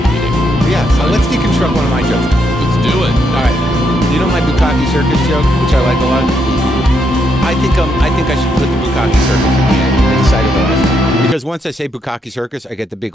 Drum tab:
CC |--------|--------|--------|--------|
HH |oooooooo|oooooooo|oooooooo|oooooooo|
SD |--o---o-|--o---oo|--o---o-|--o---o-|
BD |o--oo---|o--oo---|o--oo---|o--oo---|

CC |x-x-x-x-|
HH |--------|
SD |--o---o-|
BD |o--oo---|